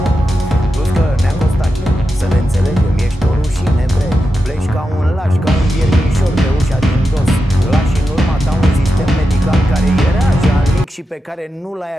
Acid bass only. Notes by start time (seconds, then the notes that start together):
0.06 E3
0.17 E2
0.28 F#2
0.51 F#2
0.62 A2
0.85 F#2
0.96 E2
1.19 F#2
1.30 F#3
1.41 E3
1.53 E2
1.64 F#2
1.86 F#2
1.98 A2
2.20 F#2
2.31 E2
2.54 F#2
2.66 F#3
2.77 E3
2.88 E2
2.99 F#2
3.22 F#2
3.33 A2
3.56 F#2
3.67 E2
3.89 F#2
4.01 F#3
4.12 E3
4.23 E2
4.34 F#2
4.57 F#2
4.68 A2
4.91 F#2
5.02 E2
5.25 F#2
5.36 F#3
5.47 F#2
5.59 A2
5.81 F#2
5.92 E2
6.15 F#2
6.26 F#3
6.37 E3
6.49 E2
6.60 F#2
6.83 F#2
6.94 A2
7.17 F#2
7.28 E2
7.50 F#2
7.62 F#3
7.73 E3
7.84 E2
7.95 F#2
8.18 F#2
8.29 A2
8.52 F#2
8.63 E2
8.85 F#2
8.97 F#3
9.08 E3
9.20 E2
9.31 F#2
9.53 F#2
9.65 A2
9.87 F#2
9.98 E2
10.21 F#2
10.32 F#3
10.43 E3
10.55 E2
10.66 F#2